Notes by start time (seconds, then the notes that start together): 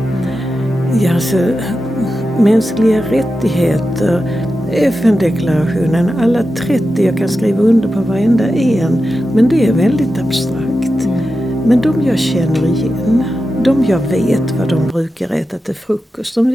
Already playing: C2 C3 F3 G3 C4
0.29 D#4
4.75 C2 C3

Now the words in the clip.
Mm. Ja, alltså, mänskliga rättigheter, FN-deklarationen, alla 30, jag kan skriva under på varenda en. Men det är väldigt abstrakt. Mm. Men de jag känner igen de jag vet vad de brukar äta till frukost, de